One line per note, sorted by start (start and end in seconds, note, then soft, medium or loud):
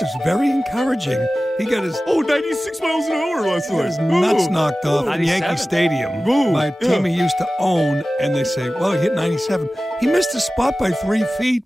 0.00 0.12 E5 medium
0.00 0.19 F#5 medium
0.05 0.18 D5 soft
0.13 0.21 A5 medium
0.19 0.47 A4 medium
0.19 0.47 D5 medium
0.19 0.76 F#5 loud
0.19 0.48 F#5 medium
0.48 0.63 A4 medium
0.48 0.62 D5 medium
0.48 0.61 F#5 medium
0.62 0.75 D5 soft
0.62 0.76 F#5 soft
0.76 1.04 A4 medium
0.76 1.05 D5 medium
0.76 0.84 D5 medium
0.76 1.05 F#5 medium
1.05 1.21 A4 medium
1.05 1.61 C5 medium
1.05 1.20 D5 medium
1.05 1.19 F#5 medium
1.20 1.35 D5 soft
1.20 1.35 F#5 medium
1.35 1.64 E4 medium
1.35 1.64 A4 medium
1.35 1.63 E5 medium
1.35 1.65 A5 medium
1.64 1.78 E4 medium
1.64 1.78 A4 medium
1.64 1.92 B4 medium
1.64 1.79 E5 medium
1.64 1.77 A5 medium
1.78 1.92 E4 soft
1.78 1.92 A4 medium
1.78 1.93 A5 medium
1.93 2.22 E4 medium
1.93 2.23 A4 medium
1.93 2.23 C5 medium
1.93 2.01 C5 medium
1.93 2.22 E5 medium
1.93 2.23 A5 medium
2.22 2.37 E4 medium
2.22 2.77 A4 medium
2.22 2.37 A4 medium
2.22 2.38 E5 medium
2.22 2.36 A5 medium
2.37 2.50 E4 soft
2.37 2.51 A4 soft
2.37 2.51 A5 medium
2.50 2.80 E4 medium
2.50 2.80 A4 medium
2.50 2.79 E5 medium
2.50 2.80 A5 medium
2.80 2.95 E4 medium
2.80 2.95 A4 medium
2.80 2.95 E5 medium
2.80 3.43 E5 loud
2.80 2.94 A5 medium
2.95 3.11 E4 soft
2.95 3.08 A4 medium
2.95 3.10 A5 medium
3.10 3.38 A4 medium
3.10 3.38 D5 medium
3.10 3.39 F#5 medium
3.39 3.54 A4 medium
3.39 3.54 D5 medium
3.39 3.71 D5 medium
3.39 3.53 F#5 medium
3.54 3.67 D5 soft
3.54 3.68 F#5 medium
3.67 3.96 A4 medium
3.67 3.97 D5 soft
3.67 4.26 E5 loud
3.67 3.98 F#5 medium
3.98 4.12 A4 medium
3.98 4.12 D5 medium
3.98 4.10 F#5 medium
4.12 4.26 D5 soft
4.12 4.26 F#5 medium
4.27 4.54 A4 medium
4.27 4.55 D5 medium
4.27 4.59 F#5 medium
4.27 4.56 F#5 medium
4.55 4.70 A4 medium
4.55 5.15 B4 medium
4.55 4.69 D5 medium
4.55 4.68 F#5 medium
4.69 4.84 D5 soft
4.69 4.84 F#5 medium
4.83 5.11 E4 medium
4.83 5.12 B4 medium
4.83 5.11 E5 medium
4.83 5.13 G5 medium
5.12 5.28 E4 medium
5.12 5.27 B4 medium
5.12 5.28 E5 medium
5.12 5.26 G5 medium
5.27 5.41 E4 soft
5.27 5.41 B4 soft
5.27 5.41 G5 medium
5.41 5.70 E4 medium
5.41 5.71 G4 medium
5.41 5.71 B4 medium
5.41 5.50 D5 medium
5.41 5.69 E5 medium
5.41 5.71 G5 medium
5.71 5.86 E4 medium
5.71 5.85 B4 medium
5.71 5.86 E5 medium
5.71 6.26 E5 loud
5.71 5.84 G5 medium
5.85 5.99 E4 soft
5.85 6.00 B4 soft
5.85 6.00 G5 medium
6.00 6.29 E4 medium
6.00 6.29 B4 medium
6.00 6.28 E5 medium
6.00 6.29 G5 medium
6.29 6.43 E4 medium
6.29 6.43 B4 medium
6.29 6.44 E5 medium
6.29 6.57 E5 medium
6.29 6.42 G5 medium
6.43 6.59 E4 medium
6.43 6.58 B4 medium
6.43 6.58 G5 medium
6.58 6.86 A4 medium
6.58 6.87 D5 medium
6.58 6.66 D5 loud
6.58 6.87 F#5 medium
6.87 7.02 A4 medium
6.87 7.02 D5 medium
6.87 6.96 E5 loud
6.87 7.00 F#5 medium
7.01 7.16 D5 soft
7.01 7.16 F#5 medium
7.16 7.45 A4 medium
7.16 7.46 D5 medium
7.16 7.46 F#5 medium
7.16 7.72 F#5 loud
7.46 7.60 A4 medium
7.46 7.60 D5 medium
7.46 7.58 F#5 medium
7.60 7.74 D5 soft
7.60 7.74 F#5 medium
7.75 8.02 A4 medium
7.75 8.03 D5 medium
7.75 8.03 D5 loud
7.75 8.03 F#5 medium
8.03 8.18 A4 medium
8.03 8.64 C5 loud
8.03 8.18 D5 medium
8.03 8.17 F#5 medium
8.18 8.33 D5 soft
8.18 8.32 F#5 medium
8.33 8.60 E4 medium
8.33 8.61 A4 medium
8.33 8.60 E5 medium
8.33 8.61 A5 medium
8.61 8.76 E4 medium
8.61 8.75 A4 medium
8.61 8.92 B4 medium
8.61 8.75 E5 medium
8.61 8.74 A5 medium
8.76 8.89 E4 soft
8.76 8.89 A4 soft
8.76 8.90 A5 medium
8.89 9.18 E4 medium
8.89 9.18 A4 medium
8.89 9.19 C5 medium
8.89 9.22 C5 medium
8.89 9.17 E5 medium
8.89 9.19 A5 medium
9.18 9.33 E4 medium
9.18 9.33 A4 medium
9.18 9.75 A4 medium
9.18 9.33 E5 medium
9.18 9.32 A5 medium
9.33 9.47 E4 soft
9.33 9.47 A4 medium
9.33 9.47 A5 medium
9.48 9.76 E4 medium
9.48 9.77 A4 medium
9.48 9.75 E5 medium
9.48 9.77 A5 medium
9.75 9.91 E4 medium
9.75 9.91 A4 medium
9.75 10.03 E5 medium
9.75 9.91 E5 medium
9.75 9.90 A5 medium
9.91 10.06 E4 soft
9.91 10.03 A4 medium
9.91 10.05 A5 medium
10.04 10.33 A4 medium
10.04 10.32 D5 loud
10.04 10.34 D5 medium
10.04 10.34 F#5 loud
10.34 10.48 A4 medium
10.34 10.49 D5 medium
10.34 10.62 E5 medium
10.34 10.47 F#5 medium
10.48 10.62 D5 soft
10.48 10.63 F#5 medium
10.60 10.90 A4 medium
10.60 10.91 D5 medium
10.60 10.89 F#5 loud
10.60 10.91 F#5 medium
10.89 11.06 A4 medium
10.89 11.06 D5 medium
10.89 11.19 E5 loud
10.89 11.05 F#5 medium
11.06 11.20 D5 soft
11.06 11.20 F#5 medium
11.18 11.42 A4 medium
11.18 11.42 D5 medium
11.18 11.42 F#5 medium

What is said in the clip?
is very encouraging. He got his Oh, 96 miles an hour last he night. his nuts Ooh. knocked off in Yankee Stadium Ooh, by a team yeah. he used to own, and they say, "Well, he hit 97. He missed a spot by three feet,